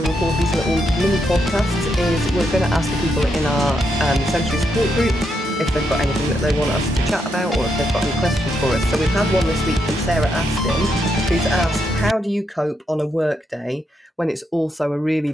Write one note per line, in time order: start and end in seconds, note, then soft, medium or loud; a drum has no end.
0.04 0.38 D1 loud
0.04 0.39 D2 medium
0.04 0.39 A2 loud
0.04 0.40 D3 medium
0.04 0.51 A5 loud
0.04 kick loud
0.04 open hi-hat medium
0.29 open hi-hat medium
0.39 0.63 G#1 loud
0.39 0.62 G#2 loud
0.39 0.62 D#3 medium
0.39 0.63 G#3 medium
0.39 kick loud
0.53 0.75 G5 loud
0.53 snare loud
0.53 open hi-hat medium
0.63 0.86 D1 medium
0.63 0.82 D2 medium
0.63 0.82 A2 medium
0.77 0.99 F5 loud
0.77 open hi-hat medium
0.87 0.98 A1 medium
0.87 0.97 A2 medium
0.87 0.98 E3 medium
0.87 kick loud
0.98 1.21 D1 loud
0.98 1.19 D2 medium
0.98 1.20 A2 loud
0.98 1.21 D3 loud
0.98 1.22 D5 loud
0.98 open hi-hat medium
1.20 1.34 D1 medium
1.20 1.32 D2 medium
1.20 1.32 A2 medium
1.20 1.46 C5 loud
1.20 open hi-hat medium
1.33 1.56 D#1 medium
1.33 1.56 D#2 medium
1.33 1.56 A#2 loud
1.33 1.56 D#3 loud
1.33 kick medium
1.47 1.69 A4 medium
1.47 snare loud
1.47 open hi-hat medium
1.57 1.80 A#1 medium
1.57 1.80 A#2 medium
1.57 1.80 F3 medium
1.57 1.80 A#3 loud
1.57 kick loud
1.71 1.92 G4 loud
1.71 open hi-hat medium
1.81 1.91 D1 medium
1.81 1.91 D2 medium
1.81 1.92 A2 loud
1.92 2.26 D1 medium
1.92 2.27 D2 medium
1.92 2.27 A2 loud
1.92 2.27 D3 loud
1.92 2.16 F4 loud
1.92 kick loud
1.92 open hi-hat medium
2.17 2.39 D4 medium
2.17 open hi-hat medium
2.27 2.50 G#1 loud
2.27 2.50 G#2 medium
2.27 2.50 D#3 medium
2.27 2.50 G#3 medium
2.27 kick loud
2.40 3.30 D4 loud
2.40 snare loud
2.40 open hi-hat medium
2.50 2.73 D1 medium
2.50 2.69 D2 medium
2.50 2.70 A2 medium
2.64 open hi-hat medium
2.73 2.86 A1 medium
2.73 2.83 A2 medium
2.73 2.84 E3 medium
2.73 kick loud
2.84 3.08 D1 loud
2.84 3.07 D2 medium
2.84 3.08 A2 medium
2.84 3.08 D3 loud
2.84 open hi-hat medium
3.09 3.20 D1 medium
3.09 3.19 D2 medium
3.09 3.20 A2 medium
3.09 open hi-hat medium
3.20 3.44 D#1 medium
3.20 3.41 D#2 medium
3.20 3.40 A#2 medium
3.20 3.43 D#3 loud
3.20 kick medium
3.34 snare loud
3.34 open hi-hat medium
3.41 3.67 A#1 medium
3.41 3.65 A#2 loud
3.41 3.66 F3 medium
3.41 3.67 A#3 loud
3.58 snare medium
3.66 3.79 D1 medium
3.66 3.74 D2 medium
3.66 3.76 A2 loud
3.66 floor tom loud
3.76 4.12 D2 medium
3.76 4.13 A2 medium
3.76 4.13 D3 loud
3.76 4.47 F5 loud
3.76 12.12 F5 medium
3.81 4.13 D1 medium
3.81 12.12 D4 medium
3.81 12.12 A4 medium
3.81 kick loud
3.81 open hi-hat medium
3.81 crash loud
4.05 open hi-hat medium
4.13 4.37 G#1 loud
4.13 4.36 G#2 medium
4.13 4.37 D#3 medium
4.13 4.37 G#3 loud
4.13 kick loud
4.27 snare loud
4.27 open hi-hat medium
4.37 4.60 D1 medium
4.37 4.56 D2 medium
4.37 4.56 A2 medium
4.51 4.73 D5 loud
4.51 open hi-hat medium
4.60 4.73 A1 medium
4.60 4.72 A2 medium
4.60 4.72 E3 loud
4.60 kick loud
4.72 4.96 D1 medium
4.72 4.95 D2 loud
4.72 4.96 A2 loud
4.72 4.96 D3 medium
4.72 4.96 C5 loud
4.72 open hi-hat medium
4.98 5.08 D1 medium
4.98 5.09 D2 medium
4.98 5.09 A2 medium
4.98 5.20 A4 loud
4.98 open hi-hat medium
5.09 5.20 D#1 medium
5.09 5.20 D#2 medium
5.09 5.20 A#2 loud
5.09 kick medium
5.21 6.12 A4 loud
5.21 snare loud
5.21 open hi-hat medium
5.45 open hi-hat medium
5.66 6.00 D1 loud
5.66 6.00 D2 medium
5.66 6.00 A2 medium
5.66 6.01 D3 loud
5.66 kick loud
5.66 open hi-hat medium
5.92 open hi-hat medium
6.00 6.24 G#1 medium
6.00 6.24 G#2 medium
6.00 6.24 D#3 loud
6.00 6.24 G#3 loud
6.00 kick loud
6.15 snare loud
6.15 open hi-hat medium
6.25 6.47 D1 medium
6.25 6.44 D2 medium
6.25 6.44 A2 medium
6.39 open hi-hat medium
6.47 6.60 A1 loud
6.47 6.59 A2 medium
6.47 6.59 E3 medium
6.47 kick loud
6.60 6.82 D1 loud
6.60 6.83 D2 medium
6.60 6.83 A2 medium
6.60 6.83 D3 medium
6.60 open hi-hat medium
6.83 6.94 D1 medium
6.83 6.95 D2 medium
6.83 6.96 A2 medium
6.83 open hi-hat medium
6.95 7.07 D#1 loud
6.95 7.06 D#2 medium
6.95 7.07 A#2 loud
6.95 kick loud
7.08 snare loud
7.08 open hi-hat medium
7.32 open hi-hat medium
7.52 7.87 D1 loud
7.52 7.88 D2 medium
7.52 7.89 A2 loud
7.52 7.89 D3 loud
7.52 8.21 F5 loud
7.52 kick loud
7.52 open hi-hat medium
7.78 open hi-hat medium
7.89 8.11 G#1 loud
7.89 8.12 G#2 medium
7.89 8.12 D#3 loud
7.89 8.12 G#3 loud
7.89 kick loud
8.02 snare loud
8.02 open hi-hat medium
8.11 8.33 D1 medium
8.11 8.31 D2 medium
8.11 8.32 A2 medium
8.24 8.47 D5 loud
8.24 open hi-hat medium
8.34 8.45 A1 loud
8.34 8.46 A2 medium
8.34 8.46 E3 medium
8.34 kick loud
8.45 8.68 D1 medium
8.45 8.70 D2 medium
8.45 8.70 A2 loud
8.45 8.71 D3 loud
8.45 8.70 C5 loud
8.45 open hi-hat medium
8.69 8.81 D1 medium
8.69 8.81 D2 medium
8.69 8.82 A2 medium
8.69 8.93 A4 loud
8.69 open hi-hat medium
8.81 9.04 D#1 loud
8.81 9.05 D#2 medium
8.81 9.05 A#2 medium
8.81 9.05 D#3 loud
8.81 kick medium
8.94 9.85 A4 medium
8.94 snare loud
8.94 open hi-hat medium
9.06 9.27 A#1 loud
9.06 9.28 A#2 loud
9.06 9.29 F3 loud
9.06 9.29 A#3 loud
9.06 kick loud
9.17 open hi-hat medium
9.28 9.39 D1 medium
9.28 9.40 D2 loud
9.28 9.40 A2 loud
9.41 9.74 D1 medium
9.41 9.75 D2 loud
9.41 9.76 A2 medium
9.41 9.76 D3 loud
9.41 kick loud
9.41 open hi-hat medium
9.65 open hi-hat medium
9.76 9.98 G#1 loud
9.76 9.98 G#2 medium
9.76 9.99 D#3 loud
9.76 9.99 G#3 medium
9.76 kick loud
9.88 snare loud
9.88 open hi-hat medium
10.00 10.21 D1 medium
10.00 10.19 D2 medium
10.00 10.19 A2 medium
10.11 open hi-hat medium
10.23 10.34 A1 medium
10.23 10.34 A2 medium
10.23 10.34 E3 loud
10.23 kick loud
10.34 10.57 D1 loud
10.34 10.57 D2 loud
10.34 10.57 A2 loud
10.34 10.58 D3 loud
10.34 open hi-hat medium
10.58 10.69 D1 medium
10.58 10.70 D2 medium
10.58 10.70 A2 medium
10.58 10.69 C6 loud
10.58 open hi-hat medium
10.70 10.91 D#1 loud
10.70 10.93 D#2 medium
10.70 10.92 A#2 medium
10.70 10.93 D#3 loud
10.70 10.81 D6 medium
10.81 10.92 C6 medium
10.81 snare medium
10.92 11.15 A#1 loud
10.92 11.16 A#2 medium
10.92 11.16 F3 loud
10.92 11.16 A#3 loud
10.92 11.02 G5 medium
10.92 snare medium
11.03 11.14 A5 loud
11.03 snare medium
11.15 11.27 D1 medium
11.15 11.28 D2 loud
11.15 11.28 A2 loud
11.15 11.27 G5 loud
11.15 snare loud
11.27 11.61 D1 medium
11.27 11.63 D2 loud
11.27 11.63 A2 loud
11.27 11.64 D3 medium
11.27 11.39 D5 loud
11.27 kick loud
11.27 crash loud
11.39 11.51 F5 medium
11.51 11.62 D5 loud
11.51 open hi-hat medium
11.63 11.85 G#1 loud
11.63 11.85 G#2 medium
11.63 11.86 D#3 medium
11.63 11.86 G#3 loud
11.63 11.72 A4 loud
11.63 kick loud
11.73 11.97 A4 loud
11.73 snare loud
11.73 open hi-hat medium
11.86 12.08 D1 medium
11.86 12.05 D2 medium
11.86 12.05 A2 medium
11.98 open hi-hat medium
12.08 12.12 A2 medium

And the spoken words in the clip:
record these little mini podcasts is we're going to ask the people in our um, sensory support group if they've got anything that they want us to chat about or if they've got any questions for us. So we've had one this week from Sarah Astin, who's asked, "How do you cope on a work day when it's also a really